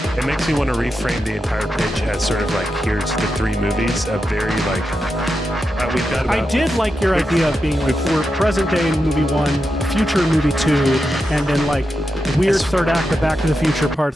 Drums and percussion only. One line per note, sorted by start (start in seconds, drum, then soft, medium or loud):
0.04 kick loud
0.04 closed hi-hat medium
0.04 ride medium
0.21 snare soft
0.21 closed hi-hat loud
0.21 ride medium
0.39 snare loud
0.39 closed hi-hat medium
0.39 ride medium
0.57 kick loud
0.57 closed hi-hat loud
0.57 ride medium
0.65 snare soft
0.74 closed hi-hat medium
0.74 ride medium
0.91 closed hi-hat loud
0.91 ride medium
1.00 snare soft
1.09 snare loud
1.09 closed hi-hat medium
1.09 ride medium
1.17 kick loud
1.17 snare medium
1.17 snare soft
1.26 snare medium
1.26 closed hi-hat loud
1.26 ride medium
1.44 kick loud
1.44 closed hi-hat medium
1.44 ride medium
1.61 closed hi-hat medium
1.61 ride medium
1.78 snare loud
1.78 closed hi-hat medium
1.78 ride loud
1.88 snare medium
1.96 kick loud
1.96 snare medium
1.96 open hi-hat medium
1.96 ride medium
2.05 snare medium
2.14 kick medium
2.14 closed hi-hat medium
2.14 open hi-hat medium
2.22 snare medium
2.22 snare soft
2.31 closed hi-hat loud
2.31 ride medium
2.40 snare soft
2.49 snare loud
2.49 closed hi-hat medium
2.49 ride loud
2.58 snare soft
2.66 closed hi-hat medium
2.66 ride medium
2.83 kick loud
2.83 closed hi-hat medium
2.83 ride medium
3.01 snare soft
3.01 closed hi-hat medium
3.01 ride medium
3.18 snare loud
3.18 closed hi-hat medium
3.18 ride medium
3.35 kick loud
3.35 closed hi-hat loud
3.35 ride medium
3.44 snare soft
3.53 closed hi-hat medium
3.53 ride medium
3.71 closed hi-hat medium
3.71 ride medium
3.79 snare soft
3.87 snare loud
3.87 closed hi-hat medium
3.87 ride medium
3.97 kick loud
3.97 snare medium
3.97 snare soft
4.05 snare medium
4.05 closed hi-hat medium
4.05 ride medium
4.23 kick loud
4.23 closed hi-hat medium
4.23 ride medium
4.40 closed hi-hat medium
4.40 ride medium
4.49 snare soft
4.57 snare loud
4.57 closed hi-hat medium
4.57 ride medium
4.67 snare medium
4.75 kick loud
4.75 snare medium
4.75 open hi-hat medium
4.75 ride medium
4.84 snare medium
4.93 kick medium
4.93 closed hi-hat medium
4.93 open hi-hat medium
5.01 snare medium
5.01 snare soft
5.10 closed hi-hat medium
5.10 ride medium
5.19 snare soft
5.27 snare loud
5.27 closed hi-hat medium
5.27 ride medium
5.37 snare soft
5.44 closed hi-hat medium
5.44 ride medium
5.62 kick loud
5.62 closed hi-hat medium
5.62 ride medium
5.79 snare soft
5.79 closed hi-hat medium
5.79 ride medium
5.97 snare loud
5.97 closed hi-hat medium
5.97 ride medium
6.14 kick loud
6.14 closed hi-hat medium
6.14 ride medium
6.23 snare soft
6.32 closed hi-hat medium
6.32 ride medium
6.49 closed hi-hat medium
6.49 ride medium
6.58 snare soft
6.67 snare loud
6.67 closed hi-hat medium
6.67 ride medium
6.76 kick loud
6.76 snare medium
6.76 snare soft
6.84 snare medium
6.84 closed hi-hat medium
6.84 ride medium
7.02 kick loud
7.02 closed hi-hat medium
7.02 ride loud
7.19 closed hi-hat medium
7.19 ride medium
7.36 snare loud
7.36 closed hi-hat medium
7.36 ride medium
7.46 snare medium
7.54 kick loud
7.54 snare medium
7.54 open hi-hat medium
7.54 ride medium
7.63 snare medium
7.71 kick medium
7.71 closed hi-hat medium
7.71 open hi-hat medium
7.80 snare soft
7.89 closed hi-hat medium
7.89 ride medium
7.98 snare soft
8.06 snare loud
8.06 closed hi-hat medium
8.06 ride loud
8.15 snare soft
8.24 closed hi-hat medium
8.24 ride medium
8.41 kick loud
8.41 closed hi-hat medium
8.41 ride medium
8.59 snare soft
8.59 closed hi-hat loud
8.59 ride medium
8.76 snare loud
8.76 closed hi-hat medium
8.76 ride loud
8.94 kick loud
8.94 closed hi-hat loud
8.94 ride medium
9.03 snare soft
9.11 closed hi-hat medium
9.11 ride medium
9.28 closed hi-hat loud
9.28 ride medium
9.37 snare soft
9.46 snare loud
9.46 closed hi-hat medium
9.46 ride medium
9.55 kick loud
9.55 snare medium
9.55 snare soft
9.63 snare loud
9.63 closed hi-hat medium
9.63 ride medium
9.73 snare soft
9.80 kick loud
9.80 snare soft
9.80 closed hi-hat medium
9.80 ride medium
9.89 snare loud
9.89 ride medium
9.98 snare medium
9.98 closed hi-hat loud
10.07 snare soft
10.07 ride medium
10.15 snare loud
10.15 closed hi-hat medium
10.15 ride medium
10.24 snare soft
10.33 kick loud
10.33 snare medium
10.33 open hi-hat medium
10.33 ride medium
10.42 snare medium
10.51 kick medium
10.51 closed hi-hat medium
10.51 open hi-hat medium
10.59 snare medium
10.59 snare soft
10.67 closed hi-hat loud
10.67 ride medium
10.77 snare soft
10.85 snare medium
10.85 snare loud
10.85 closed hi-hat medium
10.85 ride medium
10.94 snare medium
10.94 snare loud
10.94 ride medium
11.03 snare loud
11.03 closed hi-hat medium
11.03 mid tom medium
11.03 ride medium
11.11 snare soft
11.11 snare medium
11.20 kick loud
11.20 closed hi-hat medium
11.20 crash medium
11.20 ride medium
11.37 snare soft
11.37 closed hi-hat loud
11.37 ride medium
11.55 snare loud
11.55 closed hi-hat medium
11.55 ride medium
11.73 kick loud
11.73 closed hi-hat loud
11.73 ride medium
11.82 snare soft
11.90 closed hi-hat medium
11.90 ride medium
12.08 closed hi-hat loud
12.08 ride medium
12.16 snare soft
12.25 snare loud
12.25 closed hi-hat medium
12.25 ride medium
12.34 kick loud
12.34 snare medium
12.34 snare soft
12.42 snare medium
12.42 closed hi-hat loud
12.42 ride medium
12.60 kick loud
12.60 closed hi-hat medium
12.60 ride medium
12.77 closed hi-hat loud
12.77 ride medium
12.94 snare loud
12.94 closed hi-hat medium
12.94 ride medium
13.04 snare medium
13.12 kick loud
13.12 snare medium
13.12 open hi-hat medium
13.12 ride medium
13.21 snare medium
13.30 kick medium
13.30 closed hi-hat medium
13.30 open hi-hat medium
13.39 snare medium
13.39 snare soft
13.47 closed hi-hat medium
13.47 ride medium
13.56 snare soft
13.64 snare loud
13.64 closed hi-hat medium
13.64 ride medium
13.73 snare soft
13.82 closed hi-hat loud
13.82 ride medium